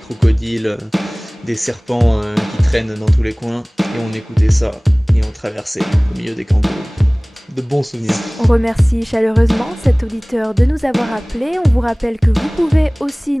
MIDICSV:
0, 0, Header, 1, 2, 480
1, 0, Start_track
1, 0, Tempo, 714286
1, 150, Time_signature, 4, 2, 24, 8
1, 8937, End_track
2, 0, Start_track
2, 0, Title_t, "Drums"
2, 75, Note_on_c, 9, 42, 57
2, 142, Note_off_c, 9, 42, 0
2, 149, Note_on_c, 9, 42, 93
2, 151, Note_on_c, 9, 36, 110
2, 216, Note_off_c, 9, 42, 0
2, 219, Note_off_c, 9, 36, 0
2, 310, Note_on_c, 9, 42, 50
2, 377, Note_off_c, 9, 42, 0
2, 386, Note_on_c, 9, 42, 67
2, 453, Note_off_c, 9, 42, 0
2, 535, Note_on_c, 9, 42, 46
2, 602, Note_off_c, 9, 42, 0
2, 622, Note_on_c, 9, 42, 84
2, 631, Note_on_c, 9, 38, 106
2, 689, Note_off_c, 9, 42, 0
2, 698, Note_off_c, 9, 38, 0
2, 774, Note_on_c, 9, 42, 47
2, 841, Note_off_c, 9, 42, 0
2, 862, Note_on_c, 9, 42, 67
2, 929, Note_off_c, 9, 42, 0
2, 1036, Note_on_c, 9, 42, 55
2, 1103, Note_off_c, 9, 42, 0
2, 1116, Note_on_c, 9, 42, 92
2, 1183, Note_off_c, 9, 42, 0
2, 1263, Note_on_c, 9, 42, 50
2, 1331, Note_off_c, 9, 42, 0
2, 1349, Note_on_c, 9, 42, 70
2, 1351, Note_on_c, 9, 36, 88
2, 1416, Note_off_c, 9, 42, 0
2, 1418, Note_off_c, 9, 36, 0
2, 1496, Note_on_c, 9, 42, 47
2, 1563, Note_off_c, 9, 42, 0
2, 1592, Note_on_c, 9, 42, 95
2, 1593, Note_on_c, 9, 38, 113
2, 1660, Note_off_c, 9, 38, 0
2, 1660, Note_off_c, 9, 42, 0
2, 1741, Note_on_c, 9, 36, 89
2, 1749, Note_on_c, 9, 42, 52
2, 1809, Note_off_c, 9, 36, 0
2, 1816, Note_off_c, 9, 42, 0
2, 1829, Note_on_c, 9, 42, 75
2, 1896, Note_off_c, 9, 42, 0
2, 1989, Note_on_c, 9, 42, 57
2, 2056, Note_off_c, 9, 42, 0
2, 2066, Note_on_c, 9, 42, 100
2, 2069, Note_on_c, 9, 36, 106
2, 2133, Note_off_c, 9, 42, 0
2, 2137, Note_off_c, 9, 36, 0
2, 2223, Note_on_c, 9, 42, 50
2, 2291, Note_off_c, 9, 42, 0
2, 2301, Note_on_c, 9, 42, 69
2, 2368, Note_off_c, 9, 42, 0
2, 2453, Note_on_c, 9, 42, 50
2, 2520, Note_off_c, 9, 42, 0
2, 2540, Note_on_c, 9, 42, 76
2, 2549, Note_on_c, 9, 38, 108
2, 2607, Note_off_c, 9, 42, 0
2, 2616, Note_off_c, 9, 38, 0
2, 2686, Note_on_c, 9, 42, 51
2, 2753, Note_off_c, 9, 42, 0
2, 2775, Note_on_c, 9, 42, 70
2, 2842, Note_off_c, 9, 42, 0
2, 2936, Note_on_c, 9, 36, 87
2, 2945, Note_on_c, 9, 42, 57
2, 3003, Note_off_c, 9, 36, 0
2, 3012, Note_off_c, 9, 42, 0
2, 3018, Note_on_c, 9, 36, 89
2, 3029, Note_on_c, 9, 42, 90
2, 3085, Note_off_c, 9, 36, 0
2, 3096, Note_off_c, 9, 42, 0
2, 3176, Note_on_c, 9, 42, 51
2, 3243, Note_off_c, 9, 42, 0
2, 3262, Note_on_c, 9, 42, 76
2, 3269, Note_on_c, 9, 36, 91
2, 3329, Note_off_c, 9, 42, 0
2, 3336, Note_off_c, 9, 36, 0
2, 3411, Note_on_c, 9, 42, 50
2, 3421, Note_on_c, 9, 36, 90
2, 3478, Note_off_c, 9, 42, 0
2, 3488, Note_off_c, 9, 36, 0
2, 3512, Note_on_c, 9, 42, 102
2, 3579, Note_off_c, 9, 42, 0
2, 3667, Note_on_c, 9, 42, 54
2, 3734, Note_off_c, 9, 42, 0
2, 3750, Note_on_c, 9, 42, 73
2, 3817, Note_off_c, 9, 42, 0
2, 3900, Note_on_c, 9, 38, 84
2, 3905, Note_on_c, 9, 42, 60
2, 3968, Note_off_c, 9, 38, 0
2, 3972, Note_off_c, 9, 42, 0
2, 3980, Note_on_c, 9, 42, 89
2, 3988, Note_on_c, 9, 36, 97
2, 4047, Note_off_c, 9, 42, 0
2, 4055, Note_off_c, 9, 36, 0
2, 4138, Note_on_c, 9, 42, 47
2, 4205, Note_off_c, 9, 42, 0
2, 4215, Note_on_c, 9, 42, 64
2, 4282, Note_off_c, 9, 42, 0
2, 4365, Note_on_c, 9, 42, 49
2, 4372, Note_on_c, 9, 36, 74
2, 4432, Note_off_c, 9, 42, 0
2, 4439, Note_off_c, 9, 36, 0
2, 4455, Note_on_c, 9, 42, 80
2, 4464, Note_on_c, 9, 38, 100
2, 4522, Note_off_c, 9, 42, 0
2, 4531, Note_off_c, 9, 38, 0
2, 4601, Note_on_c, 9, 42, 43
2, 4668, Note_off_c, 9, 42, 0
2, 4690, Note_on_c, 9, 42, 58
2, 4706, Note_on_c, 9, 36, 91
2, 4757, Note_off_c, 9, 42, 0
2, 4773, Note_off_c, 9, 36, 0
2, 4864, Note_on_c, 9, 42, 54
2, 4931, Note_off_c, 9, 42, 0
2, 4947, Note_on_c, 9, 42, 88
2, 5015, Note_off_c, 9, 42, 0
2, 5095, Note_on_c, 9, 42, 47
2, 5162, Note_off_c, 9, 42, 0
2, 5183, Note_on_c, 9, 42, 75
2, 5250, Note_off_c, 9, 42, 0
2, 5334, Note_on_c, 9, 42, 47
2, 5401, Note_off_c, 9, 42, 0
2, 5435, Note_on_c, 9, 42, 87
2, 5436, Note_on_c, 9, 38, 105
2, 5503, Note_off_c, 9, 38, 0
2, 5503, Note_off_c, 9, 42, 0
2, 5592, Note_on_c, 9, 42, 55
2, 5659, Note_off_c, 9, 42, 0
2, 5671, Note_on_c, 9, 42, 67
2, 5673, Note_on_c, 9, 36, 94
2, 5738, Note_off_c, 9, 42, 0
2, 5740, Note_off_c, 9, 36, 0
2, 5828, Note_on_c, 9, 42, 54
2, 5896, Note_off_c, 9, 42, 0
2, 5902, Note_on_c, 9, 42, 85
2, 5908, Note_on_c, 9, 36, 106
2, 5970, Note_off_c, 9, 42, 0
2, 5975, Note_off_c, 9, 36, 0
2, 6061, Note_on_c, 9, 42, 51
2, 6128, Note_off_c, 9, 42, 0
2, 6138, Note_on_c, 9, 42, 68
2, 6205, Note_off_c, 9, 42, 0
2, 6289, Note_on_c, 9, 42, 47
2, 6293, Note_on_c, 9, 36, 81
2, 6357, Note_off_c, 9, 42, 0
2, 6360, Note_off_c, 9, 36, 0
2, 6376, Note_on_c, 9, 42, 82
2, 6385, Note_on_c, 9, 38, 103
2, 6444, Note_off_c, 9, 42, 0
2, 6452, Note_off_c, 9, 38, 0
2, 6525, Note_on_c, 9, 42, 43
2, 6592, Note_off_c, 9, 42, 0
2, 6612, Note_on_c, 9, 42, 68
2, 6626, Note_on_c, 9, 36, 85
2, 6679, Note_off_c, 9, 42, 0
2, 6694, Note_off_c, 9, 36, 0
2, 6785, Note_on_c, 9, 42, 57
2, 6852, Note_off_c, 9, 42, 0
2, 6869, Note_on_c, 9, 42, 95
2, 6937, Note_off_c, 9, 42, 0
2, 7017, Note_on_c, 9, 42, 43
2, 7085, Note_off_c, 9, 42, 0
2, 7103, Note_on_c, 9, 42, 74
2, 7109, Note_on_c, 9, 36, 81
2, 7170, Note_off_c, 9, 42, 0
2, 7176, Note_off_c, 9, 36, 0
2, 7253, Note_on_c, 9, 42, 44
2, 7320, Note_off_c, 9, 42, 0
2, 7354, Note_on_c, 9, 38, 106
2, 7354, Note_on_c, 9, 42, 94
2, 7421, Note_off_c, 9, 42, 0
2, 7422, Note_off_c, 9, 38, 0
2, 7509, Note_on_c, 9, 42, 51
2, 7576, Note_off_c, 9, 42, 0
2, 7591, Note_on_c, 9, 42, 69
2, 7658, Note_off_c, 9, 42, 0
2, 7750, Note_on_c, 9, 42, 56
2, 7817, Note_off_c, 9, 42, 0
2, 7828, Note_on_c, 9, 42, 89
2, 7831, Note_on_c, 9, 36, 98
2, 7895, Note_off_c, 9, 42, 0
2, 7898, Note_off_c, 9, 36, 0
2, 7985, Note_on_c, 9, 42, 50
2, 8053, Note_off_c, 9, 42, 0
2, 8064, Note_on_c, 9, 42, 61
2, 8131, Note_off_c, 9, 42, 0
2, 8214, Note_on_c, 9, 42, 44
2, 8216, Note_on_c, 9, 36, 78
2, 8281, Note_off_c, 9, 42, 0
2, 8283, Note_off_c, 9, 36, 0
2, 8300, Note_on_c, 9, 42, 76
2, 8308, Note_on_c, 9, 38, 104
2, 8367, Note_off_c, 9, 42, 0
2, 8375, Note_off_c, 9, 38, 0
2, 8449, Note_on_c, 9, 42, 45
2, 8516, Note_off_c, 9, 42, 0
2, 8535, Note_on_c, 9, 42, 59
2, 8549, Note_on_c, 9, 36, 87
2, 8602, Note_off_c, 9, 42, 0
2, 8616, Note_off_c, 9, 36, 0
2, 8707, Note_on_c, 9, 42, 56
2, 8775, Note_off_c, 9, 42, 0
2, 8794, Note_on_c, 9, 42, 91
2, 8862, Note_off_c, 9, 42, 0
2, 8937, End_track
0, 0, End_of_file